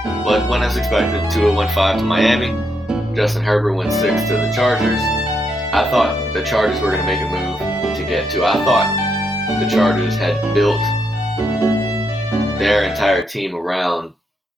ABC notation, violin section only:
X:1
M:4/4
L:1/8
Q:1/4=127
K:D
V:1 name="Violin section"
f3 e2 ^g f e | c4 z4 | d e2 f a2 f e- | e d2 e f a2 f |
e2 d2 a2 g2 | f2 d c2 a2 f | e3 d2 f e d |]